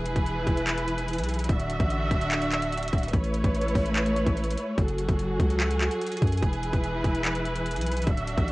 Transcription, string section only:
0, 0, Header, 1, 2, 480
1, 0, Start_track
1, 0, Tempo, 410959
1, 1743, Time_signature, 4, 2, 24, 8
1, 9947, End_track
2, 0, Start_track
2, 0, Title_t, "String section"
2, 0, Program_c, 0, 48
2, 0, Note_on_c, 0, 52, 78
2, 0, Note_on_c, 0, 64, 76
2, 0, Note_on_c, 0, 68, 71
2, 0, Note_on_c, 0, 71, 91
2, 1705, Note_off_c, 0, 68, 0
2, 1723, Note_off_c, 0, 52, 0
2, 1723, Note_off_c, 0, 64, 0
2, 1723, Note_off_c, 0, 71, 0
2, 1742, Note_on_c, 0, 50, 80
2, 1742, Note_on_c, 0, 66, 72
2, 1743, Note_on_c, 0, 62, 74
2, 1743, Note_on_c, 0, 76, 86
2, 3643, Note_off_c, 0, 50, 0
2, 3643, Note_off_c, 0, 66, 0
2, 3643, Note_off_c, 0, 76, 0
2, 3644, Note_off_c, 0, 62, 0
2, 3662, Note_on_c, 0, 57, 80
2, 3662, Note_on_c, 0, 64, 70
2, 3662, Note_on_c, 0, 71, 74
2, 3662, Note_on_c, 0, 73, 85
2, 5563, Note_off_c, 0, 57, 0
2, 5563, Note_off_c, 0, 64, 0
2, 5563, Note_off_c, 0, 71, 0
2, 5563, Note_off_c, 0, 73, 0
2, 5581, Note_on_c, 0, 68, 71
2, 5582, Note_on_c, 0, 54, 76
2, 5582, Note_on_c, 0, 66, 73
2, 5582, Note_on_c, 0, 69, 87
2, 7483, Note_off_c, 0, 54, 0
2, 7483, Note_off_c, 0, 66, 0
2, 7483, Note_off_c, 0, 69, 0
2, 7502, Note_on_c, 0, 52, 82
2, 7502, Note_on_c, 0, 64, 75
2, 7502, Note_on_c, 0, 71, 87
2, 9383, Note_off_c, 0, 68, 0
2, 9403, Note_off_c, 0, 52, 0
2, 9403, Note_off_c, 0, 64, 0
2, 9403, Note_off_c, 0, 71, 0
2, 9423, Note_on_c, 0, 50, 79
2, 9423, Note_on_c, 0, 62, 73
2, 9423, Note_on_c, 0, 66, 74
2, 9423, Note_on_c, 0, 76, 92
2, 9947, Note_off_c, 0, 50, 0
2, 9947, Note_off_c, 0, 62, 0
2, 9947, Note_off_c, 0, 66, 0
2, 9947, Note_off_c, 0, 76, 0
2, 9947, End_track
0, 0, End_of_file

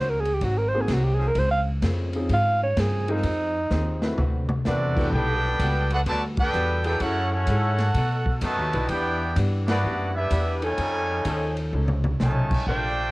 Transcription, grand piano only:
0, 0, Header, 1, 2, 480
1, 0, Start_track
1, 0, Tempo, 471328
1, 1380, Time_signature, 4, 2, 24, 8
1, 13351, End_track
2, 0, Start_track
2, 0, Title_t, "Grand piano"
2, 0, Program_c, 0, 0
2, 750, Note_on_c, 0, 58, 77
2, 752, Note_on_c, 0, 60, 71
2, 756, Note_on_c, 0, 63, 69
2, 756, Note_on_c, 0, 66, 71
2, 762, Note_on_c, 0, 68, 90
2, 889, Note_off_c, 0, 58, 0
2, 890, Note_off_c, 0, 60, 0
2, 892, Note_off_c, 0, 63, 0
2, 892, Note_off_c, 0, 66, 0
2, 895, Note_off_c, 0, 68, 0
2, 2191, Note_on_c, 0, 63, 67
2, 2194, Note_on_c, 0, 60, 78
2, 2194, Note_on_c, 0, 65, 70
2, 2197, Note_on_c, 0, 61, 70
2, 2202, Note_on_c, 0, 68, 83
2, 2329, Note_off_c, 0, 63, 0
2, 2330, Note_off_c, 0, 60, 0
2, 2330, Note_off_c, 0, 65, 0
2, 2331, Note_off_c, 0, 61, 0
2, 2334, Note_off_c, 0, 68, 0
2, 3140, Note_on_c, 0, 56, 65
2, 3147, Note_on_c, 0, 60, 61
2, 3147, Note_on_c, 0, 63, 60
2, 3148, Note_on_c, 0, 70, 74
2, 3149, Note_on_c, 0, 65, 62
2, 3283, Note_off_c, 0, 56, 0
2, 3286, Note_off_c, 0, 60, 0
2, 3286, Note_off_c, 0, 63, 0
2, 3287, Note_off_c, 0, 65, 0
2, 3287, Note_off_c, 0, 70, 0
2, 4100, Note_on_c, 0, 57, 74
2, 4101, Note_on_c, 0, 60, 65
2, 4104, Note_on_c, 0, 64, 66
2, 4105, Note_on_c, 0, 71, 84
2, 4106, Note_on_c, 0, 66, 65
2, 4242, Note_off_c, 0, 57, 0
2, 4242, Note_off_c, 0, 60, 0
2, 4244, Note_off_c, 0, 64, 0
2, 4245, Note_off_c, 0, 66, 0
2, 4245, Note_off_c, 0, 71, 0
2, 5060, Note_on_c, 0, 57, 68
2, 5060, Note_on_c, 0, 66, 64
2, 5062, Note_on_c, 0, 62, 64
2, 5066, Note_on_c, 0, 67, 60
2, 5068, Note_on_c, 0, 71, 74
2, 5202, Note_off_c, 0, 57, 0
2, 5202, Note_off_c, 0, 66, 0
2, 5203, Note_off_c, 0, 62, 0
2, 5205, Note_off_c, 0, 67, 0
2, 5205, Note_off_c, 0, 71, 0
2, 13351, End_track
0, 0, End_of_file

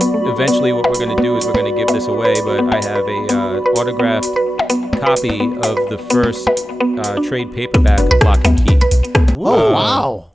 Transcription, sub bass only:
0, 0, Header, 1, 2, 480
1, 0, Start_track
1, 0, Key_signature, 2, "minor"
1, 0, Tempo, 468750
1, 248, Time_signature, 4, 2, 24, 8
1, 9574, End_track
2, 0, Start_track
2, 0, Title_t, "Sub bass"
2, 0, Program_c, 0, 38
2, 6, Note_on_c, 0, 35, 78
2, 113, Note_off_c, 0, 35, 0
2, 141, Note_on_c, 0, 38, 96
2, 323, Note_off_c, 0, 38, 0
2, 382, Note_on_c, 0, 35, 97
2, 464, Note_off_c, 0, 35, 0
2, 487, Note_on_c, 0, 30, 86
2, 593, Note_off_c, 0, 30, 0
2, 622, Note_on_c, 0, 35, 77
2, 704, Note_off_c, 0, 35, 0
2, 967, Note_on_c, 0, 38, 81
2, 1073, Note_off_c, 0, 38, 0
2, 1103, Note_on_c, 0, 33, 79
2, 1185, Note_off_c, 0, 33, 0
2, 1447, Note_on_c, 0, 35, 95
2, 1553, Note_off_c, 0, 35, 0
2, 1928, Note_on_c, 0, 35, 88
2, 2034, Note_off_c, 0, 35, 0
2, 2303, Note_on_c, 0, 35, 98
2, 2385, Note_off_c, 0, 35, 0
2, 2408, Note_on_c, 0, 30, 87
2, 2514, Note_off_c, 0, 30, 0
2, 2543, Note_on_c, 0, 35, 78
2, 2625, Note_off_c, 0, 35, 0
2, 2888, Note_on_c, 0, 38, 87
2, 2994, Note_off_c, 0, 38, 0
2, 3023, Note_on_c, 0, 33, 81
2, 3105, Note_off_c, 0, 33, 0
2, 3369, Note_on_c, 0, 35, 94
2, 3474, Note_off_c, 0, 35, 0
2, 3848, Note_on_c, 0, 35, 92
2, 3954, Note_off_c, 0, 35, 0
2, 4223, Note_on_c, 0, 35, 97
2, 4305, Note_off_c, 0, 35, 0
2, 4328, Note_on_c, 0, 30, 81
2, 4434, Note_off_c, 0, 30, 0
2, 4464, Note_on_c, 0, 35, 78
2, 4546, Note_off_c, 0, 35, 0
2, 4809, Note_on_c, 0, 38, 83
2, 4914, Note_off_c, 0, 38, 0
2, 4943, Note_on_c, 0, 33, 76
2, 5025, Note_off_c, 0, 33, 0
2, 5288, Note_on_c, 0, 35, 95
2, 5394, Note_off_c, 0, 35, 0
2, 5767, Note_on_c, 0, 35, 94
2, 5873, Note_off_c, 0, 35, 0
2, 6143, Note_on_c, 0, 35, 102
2, 6225, Note_off_c, 0, 35, 0
2, 6248, Note_on_c, 0, 30, 84
2, 6354, Note_off_c, 0, 30, 0
2, 6383, Note_on_c, 0, 35, 76
2, 6465, Note_off_c, 0, 35, 0
2, 6728, Note_on_c, 0, 38, 85
2, 6834, Note_off_c, 0, 38, 0
2, 6864, Note_on_c, 0, 33, 77
2, 6945, Note_off_c, 0, 33, 0
2, 7208, Note_on_c, 0, 30, 93
2, 7314, Note_off_c, 0, 30, 0
2, 7344, Note_on_c, 0, 30, 93
2, 7425, Note_off_c, 0, 30, 0
2, 8063, Note_on_c, 0, 35, 100
2, 8145, Note_off_c, 0, 35, 0
2, 8168, Note_on_c, 0, 30, 84
2, 8274, Note_off_c, 0, 30, 0
2, 8304, Note_on_c, 0, 35, 78
2, 8385, Note_off_c, 0, 35, 0
2, 8648, Note_on_c, 0, 38, 86
2, 8754, Note_off_c, 0, 38, 0
2, 8783, Note_on_c, 0, 33, 82
2, 8865, Note_off_c, 0, 33, 0
2, 9128, Note_on_c, 0, 35, 99
2, 9234, Note_off_c, 0, 35, 0
2, 9574, End_track
0, 0, End_of_file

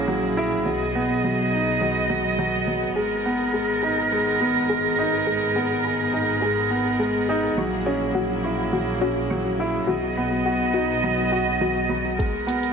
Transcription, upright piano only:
0, 0, Header, 1, 2, 480
1, 0, Start_track
1, 0, Key_signature, 5, "minor"
1, 0, Tempo, 576923
1, 548, Time_signature, 4, 2, 24, 8
1, 10591, End_track
2, 0, Start_track
2, 0, Title_t, "Upright piano"
2, 0, Program_c, 0, 0
2, 0, Control_c, 0, 64, 127
2, 0, Note_on_c, 0, 54, 67
2, 0, Note_on_c, 0, 61, 77
2, 0, Note_on_c, 0, 64, 59
2, 65, Note_off_c, 0, 54, 0
2, 65, Note_on_c, 0, 54, 76
2, 295, Note_off_c, 0, 54, 0
2, 310, Note_off_c, 0, 64, 0
2, 310, Note_on_c, 0, 64, 86
2, 537, Note_off_c, 0, 64, 0
2, 545, Note_on_c, 0, 54, 66
2, 558, Control_c, 0, 64, 0
2, 562, Note_off_c, 0, 61, 0
2, 684, Note_off_c, 0, 54, 0
2, 725, Control_c, 0, 64, 127
2, 794, Note_on_c, 0, 59, 80
2, 1019, Note_off_c, 0, 59, 0
2, 1033, Note_on_c, 0, 54, 57
2, 1168, Note_off_c, 0, 54, 0
2, 1272, Note_on_c, 0, 63, 58
2, 1498, Note_off_c, 0, 63, 0
2, 1507, Note_on_c, 0, 54, 65
2, 1734, Note_off_c, 0, 54, 0
2, 1746, Note_on_c, 0, 54, 78
2, 1974, Note_off_c, 0, 54, 0
2, 1986, Note_on_c, 0, 54, 78
2, 2124, Note_off_c, 0, 54, 0
2, 2226, Note_on_c, 0, 54, 63
2, 2455, Note_off_c, 0, 54, 0
2, 2466, Note_on_c, 0, 56, 62
2, 2478, Control_c, 0, 64, 0
2, 2624, Control_c, 0, 64, 127
2, 2695, Note_off_c, 0, 56, 0
2, 2710, Note_on_c, 0, 59, 81
2, 2938, Note_off_c, 0, 59, 0
2, 2948, Note_on_c, 0, 56, 62
2, 3085, Note_off_c, 0, 56, 0
2, 3190, Note_on_c, 0, 63, 60
2, 3417, Note_off_c, 0, 63, 0
2, 3431, Note_on_c, 0, 56, 67
2, 3658, Note_off_c, 0, 56, 0
2, 3668, Note_on_c, 0, 59, 77
2, 3897, Note_off_c, 0, 59, 0
2, 3909, Note_on_c, 0, 56, 78
2, 4137, Note_off_c, 0, 56, 0
2, 4148, Note_on_c, 0, 63, 80
2, 4376, Note_off_c, 0, 63, 0
2, 4384, Note_on_c, 0, 56, 67
2, 4523, Note_off_c, 0, 56, 0
2, 4624, Note_on_c, 0, 59, 81
2, 4854, Note_off_c, 0, 59, 0
2, 4861, Note_on_c, 0, 68, 62
2, 5093, Note_off_c, 0, 68, 0
2, 5102, Note_on_c, 0, 63, 60
2, 5333, Note_off_c, 0, 63, 0
2, 5339, Note_on_c, 0, 56, 71
2, 5572, Note_off_c, 0, 56, 0
2, 5582, Note_on_c, 0, 59, 76
2, 5813, Note_off_c, 0, 59, 0
2, 5816, Note_on_c, 0, 56, 78
2, 6050, Note_off_c, 0, 56, 0
2, 6065, Note_on_c, 0, 63, 86
2, 6295, Note_off_c, 0, 63, 0
2, 6302, Note_on_c, 0, 54, 73
2, 6318, Control_c, 0, 64, 0
2, 6460, Control_c, 0, 64, 127
2, 6533, Note_off_c, 0, 54, 0
2, 6542, Note_on_c, 0, 61, 88
2, 6773, Note_off_c, 0, 61, 0
2, 6777, Note_on_c, 0, 54, 61
2, 6920, Note_off_c, 0, 54, 0
2, 7023, Note_on_c, 0, 64, 63
2, 7254, Note_off_c, 0, 64, 0
2, 7263, Note_on_c, 0, 54, 68
2, 7494, Note_off_c, 0, 54, 0
2, 7499, Note_on_c, 0, 61, 83
2, 7732, Note_off_c, 0, 61, 0
2, 7744, Note_on_c, 0, 54, 85
2, 7975, Note_off_c, 0, 54, 0
2, 7987, Note_on_c, 0, 64, 85
2, 8216, Note_off_c, 0, 64, 0
2, 8226, Note_on_c, 0, 54, 67
2, 8240, Control_c, 0, 64, 0
2, 8364, Note_off_c, 0, 54, 0
2, 8389, Control_c, 0, 64, 127
2, 8467, Note_on_c, 0, 59, 81
2, 8696, Note_off_c, 0, 59, 0
2, 8705, Note_on_c, 0, 66, 64
2, 8935, Note_off_c, 0, 66, 0
2, 8943, Note_on_c, 0, 63, 64
2, 9174, Note_off_c, 0, 63, 0
2, 9182, Note_on_c, 0, 54, 67
2, 9413, Note_off_c, 0, 54, 0
2, 9419, Note_on_c, 0, 66, 83
2, 9652, Note_off_c, 0, 66, 0
2, 9660, Note_on_c, 0, 54, 65
2, 9882, Note_off_c, 0, 54, 0
2, 9894, Note_on_c, 0, 54, 67
2, 10129, Note_off_c, 0, 54, 0
2, 10135, Note_on_c, 0, 56, 67
2, 10161, Control_c, 0, 64, 0
2, 10320, Control_c, 0, 64, 127
2, 10370, Note_off_c, 0, 56, 0
2, 10376, Note_on_c, 0, 59, 86
2, 10591, Note_off_c, 0, 59, 0
2, 10591, End_track
0, 0, End_of_file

